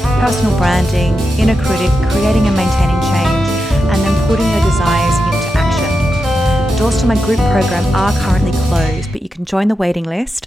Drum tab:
CC |----------------|----------------|----------------|----------------|
HH |x-xxx-xxx-xxx-xx|x-xxx-xxx-xxx-xx|x-xxx-xxx-xxx-xx|x-xxx-xxx-xxx-xx|
SD |--r--r------r--r|--r--r------r---|--r--r------r---|--r--r------r---|
BD |o---o---o---o---|o---o---o---o---|o---o---o---o---|o---o---o---o---|

CC |------------x---|
HH |x-xxx-xxx-xx----|
SD |--r--r----------|
BD |o---o---o---o---|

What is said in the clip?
personal branding, inner critic, creating and maintaining change, and then putting your desires into action. Doors to my group program are currently closed, but you can join the waiting list,